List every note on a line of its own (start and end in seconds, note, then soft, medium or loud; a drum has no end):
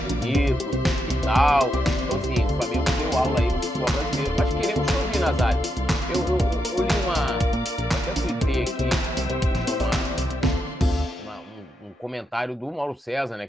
0.00 0.32 A#3 medium
0.00 0.32 D4 medium
0.00 0.32 F4 medium
0.00 0.32 A#4 loud
0.00 0.33 A#4 medium
0.00 0.33 D5 medium
0.00 0.31 F5 medium
0.00 0.31 D6 medium
0.09 0.20 A#1 loud
0.09 0.17 D4 medium
0.09 closed hi-hat medium
0.22 0.33 A#2 medium
0.22 0.30 F5 medium
0.22 closed hi-hat soft
0.35 0.70 C4 medium
0.35 0.46 C4 medium
0.35 0.70 E4 medium
0.35 2.34 G4 medium
0.35 0.70 G4 medium
0.35 2.34 C5 medium
0.35 0.70 C5 medium
0.35 2.34 E5 medium
0.35 6.36 C6 medium
0.35 kick loud
0.35 closed hi-hat medium
0.47 0.58 C2 medium
0.47 closed hi-hat soft
0.60 0.67 G4 loud
0.60 closed hi-hat medium
0.73 0.83 C2 medium
0.73 0.80 C4 medium
0.73 0.89 C4 medium
0.73 0.89 E4 medium
0.73 0.89 G4 medium
0.73 0.89 C5 medium
0.73 closed hi-hat soft
0.85 0.93 C5 medium
0.85 kick loud
0.85 snare loud
0.85 closed hi-hat medium
0.98 closed hi-hat soft
1.10 1.21 C2 medium
1.10 1.18 C4 medium
1.10 closed hi-hat medium
1.23 1.34 C2 medium
1.23 1.58 C4 medium
1.23 1.58 E4 medium
1.23 1.58 G4 medium
1.23 1.58 C5 medium
1.23 1.28 E5 medium
1.23 closed hi-hat soft
1.36 1.40 C4 medium
1.36 kick loud
1.36 closed hi-hat medium
1.48 1.59 A#1 medium
1.48 closed hi-hat soft
1.61 1.70 C4 loud
1.61 1.70 E4 medium
1.61 1.70 G4 medium
1.61 1.70 C5 loud
1.61 1.68 E5 medium
1.61 closed hi-hat medium
1.73 1.84 C2 medium
1.73 1.81 C4 medium
1.73 2.33 C4 medium
1.73 2.33 E4 medium
1.73 2.33 G4 medium
1.73 2.33 D5 loud
1.73 closed hi-hat soft
1.86 1.93 E4 medium
1.86 kick loud
1.86 snare loud
1.86 closed hi-hat medium
1.99 closed hi-hat soft
2.11 2.22 G1 medium
2.11 2.16 G4 loud
2.11 closed hi-hat medium
2.24 2.34 C2 medium
2.24 2.35 G4 medium
2.24 closed hi-hat soft
2.36 2.71 C4 medium
2.36 2.48 C4 medium
2.36 2.71 D4 medium
2.36 2.71 F4 medium
2.36 6.36 A4 medium
2.36 2.71 A4 medium
2.36 6.36 D5 medium
2.36 8.37 F5 medium
2.36 kick loud
2.36 closed hi-hat medium
2.49 2.60 D2 medium
2.49 closed hi-hat soft
2.62 2.69 F4 loud
2.62 open hi-hat loud
2.74 2.85 D2 medium
2.74 2.82 C4 medium
2.74 3.22 C4 medium
2.74 3.22 D4 medium
2.74 3.22 F4 medium
2.74 3.22 A4 medium
2.74 closed hi-hat soft
2.87 2.94 A4 medium
2.87 kick loud
2.87 snare loud
2.87 clap loud
2.87 closed hi-hat medium
3.00 closed hi-hat soft
3.12 3.23 D2 medium
3.12 3.19 C4 medium
3.12 open hi-hat loud
3.25 3.35 D2 medium
3.25 4.35 C4 medium
3.25 4.35 D4 medium
3.25 4.35 F4 medium
3.25 4.35 A4 loud
3.25 3.29 C5 medium
3.25 closed hi-hat soft
3.37 3.42 C4 medium
3.37 kick loud
3.37 closed hi-hat medium
3.50 3.61 D1 medium
3.50 closed hi-hat soft
3.62 3.70 F4 medium
3.62 open hi-hat loud
3.75 3.86 D2 medium
3.75 3.83 C4 medium
3.75 closed hi-hat soft
3.88 3.95 A4 medium
3.88 kick loud
3.88 snare loud
3.88 clap loud
3.88 closed hi-hat medium
4.00 closed hi-hat soft
4.13 4.23 D2 medium
4.13 4.20 C4 medium
4.13 open hi-hat loud
4.25 4.36 D1 medium
4.25 4.33 C5 medium
4.25 closed hi-hat soft
4.38 4.73 C4 medium
4.38 4.49 C4 medium
4.38 4.73 D4 medium
4.38 4.73 F4 medium
4.38 4.73 A4 medium
4.38 kick loud
4.38 closed hi-hat medium
4.51 4.61 D2 medium
4.51 closed hi-hat soft
4.63 4.71 F4 loud
4.63 open hi-hat loud
4.76 4.87 D2 medium
4.76 4.92 C4 medium
4.76 4.83 C4 medium
4.76 4.92 D4 medium
4.76 4.92 F4 medium
4.76 4.92 A4 medium
4.76 closed hi-hat soft
4.88 4.96 A4 medium
4.88 kick loud
4.88 snare loud
4.88 clap loud
4.88 closed hi-hat medium
5.01 closed hi-hat soft
5.14 5.24 D2 loud
5.14 5.21 C4 medium
5.14 open hi-hat loud
5.26 5.37 D2 medium
5.26 6.37 C4 medium
5.26 6.37 D4 medium
5.26 6.37 F4 medium
5.26 6.37 A4 medium
5.26 5.31 C5 medium
5.26 closed hi-hat soft
5.39 5.43 C4 medium
5.39 kick loud
5.39 closed hi-hat medium
5.51 5.62 C2 medium
5.51 closed hi-hat soft
5.64 5.72 F4 medium
5.64 open hi-hat loud
5.77 5.88 C2 medium
5.77 5.84 C4 medium
5.77 closed hi-hat soft
5.89 5.97 A4 medium
5.89 kick loud
5.89 snare loud
5.89 clap medium
5.89 closed hi-hat medium
6.02 closed hi-hat soft
6.14 6.25 D2 medium
6.14 6.22 C4 medium
6.14 open hi-hat loud
6.27 6.38 D2 medium
6.27 6.34 C5 medium
6.27 closed hi-hat soft
6.40 6.74 A#3 medium
6.40 6.51 D4 medium
6.40 6.75 D4 medium
6.40 6.74 F4 medium
6.40 8.39 A#4 medium
6.40 6.75 A#4 medium
6.40 8.39 D5 medium
6.40 8.39 D6 medium
6.40 kick loud
6.40 closed hi-hat medium
6.52 6.63 A#1 medium
6.52 closed hi-hat soft
6.65 6.72 A#4 loud
6.65 open hi-hat loud
6.77 6.88 A#1 medium
6.77 7.25 A#3 medium
6.77 6.85 D4 medium
6.77 7.25 D4 medium
6.77 7.25 F4 medium
6.77 7.25 A#4 medium
6.77 closed hi-hat soft
6.90 6.98 D5 medium
6.90 kick loud
6.90 snare loud
6.90 clap loud
6.90 closed hi-hat medium
7.03 closed hi-hat soft
7.15 7.26 A#1 loud
7.15 7.23 D4 medium
7.15 open hi-hat loud
7.28 7.39 A#1 medium
7.28 8.38 A#3 medium
7.28 8.38 D4 medium
7.28 8.38 F4 medium
7.28 8.38 A#4 loud
7.28 7.32 F5 medium
7.28 closed hi-hat soft
7.40 7.45 D4 medium
7.40 kick loud
7.40 closed hi-hat medium
7.53 7.64 A#2 medium
7.53 closed hi-hat soft
7.66 7.73 A#4 medium
7.66 open hi-hat loud
7.78 7.89 A#1 medium
7.78 7.86 D4 medium
7.78 closed hi-hat soft
7.91 7.98 D5 medium
7.91 kick medium
7.91 snare loud
7.91 clap medium
7.91 closed hi-hat medium
8.04 closed hi-hat soft
8.16 8.27 A#1 loud
8.16 8.24 D4 medium
8.16 open hi-hat loud
8.29 8.39 A#2 medium
8.29 8.36 F5 medium
8.29 closed hi-hat soft
8.41 8.53 C4 medium
8.41 8.76 C4 medium
8.41 8.76 E4 medium
8.41 8.76 G4 medium
8.41 8.76 C5 medium
8.41 10.41 C5 medium
8.41 10.41 E5 medium
8.41 10.41 G5 medium
8.41 10.41 E6 medium
8.41 kick loud
8.41 closed hi-hat medium
8.54 8.65 C2 medium
8.54 closed hi-hat soft
8.66 8.74 G4 loud
8.66 open hi-hat loud
8.79 8.90 C2 medium
8.79 8.87 C4 medium
8.79 8.96 C4 medium
8.79 8.96 E4 medium
8.79 8.96 G4 medium
8.79 8.96 C5 medium
8.79 closed hi-hat soft
8.92 8.99 C5 medium
8.92 kick loud
8.92 snare loud
8.92 clap loud
8.92 closed hi-hat medium
9.04 closed hi-hat soft
9.17 9.28 C2 loud
9.17 9.24 C4 medium
9.17 open hi-hat loud
9.30 9.40 C2 medium
9.30 9.65 C4 medium
9.30 9.65 E4 medium
9.30 9.65 G4 medium
9.30 9.65 C5 medium
9.30 9.34 E5 medium
9.30 closed hi-hat soft
9.42 9.47 C4 medium
9.42 kick loud
9.42 closed hi-hat medium
9.55 9.66 A#1 medium
9.55 snare soft
9.55 closed hi-hat soft
9.67 9.75 C4 loud
9.67 9.77 C4 loud
9.67 9.77 E4 medium
9.67 9.77 G4 medium
9.67 9.77 C5 loud
9.67 open hi-hat loud
9.80 9.91 A#1 medium
9.80 9.87 C4 medium
9.80 10.40 C4 medium
9.80 10.40 E4 medium
9.80 10.40 G4 medium
9.80 10.40 D5 loud
9.80 open hi-hat medium
9.93 10.00 E5 medium
9.93 kick loud
9.93 snare loud
9.93 clap loud
9.93 closed hi-hat medium
10.05 closed hi-hat soft
10.18 10.29 C2 loud
10.18 10.22 C5 loud
10.18 open hi-hat loud
10.30 10.41 C2 medium
10.30 10.42 C5 medium
10.30 closed hi-hat soft
10.43 10.57 D2 medium
10.43 10.57 C4 medium
10.43 10.67 D4 medium
10.43 10.57 D4 medium
10.43 10.57 F4 medium
10.43 10.57 A4 medium
10.43 10.67 D5 medium
10.43 10.67 F5 medium
10.43 10.67 C6 medium
10.43 kick loud
10.43 snare medium
10.81 11.04 D2 loud
10.81 11.04 C4 medium
10.81 11.00 C4 medium
10.81 11.00 D4 medium
10.81 11.00 F4 medium
10.81 11.00 A4 medium
10.81 kick loud
10.81 crash medium